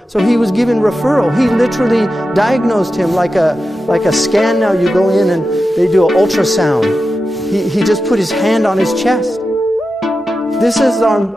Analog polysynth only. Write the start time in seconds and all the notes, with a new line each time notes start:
0.18 A3 D4 F#4
4.12 A3 D4 F#4
4.37 A3 D4 A4
4.86 A3 D4 F#4
6.09 A3 D4 F#4
6.33 A3 D4 F#4
6.82 A3 D4 F#4
7.81 A3 D4 E4
8.30 A3 D4 E4
8.79 A3 D4 E4
10.02 A3 D4 E4
10.27 A3 D4 E4
10.76 A3 D4 E4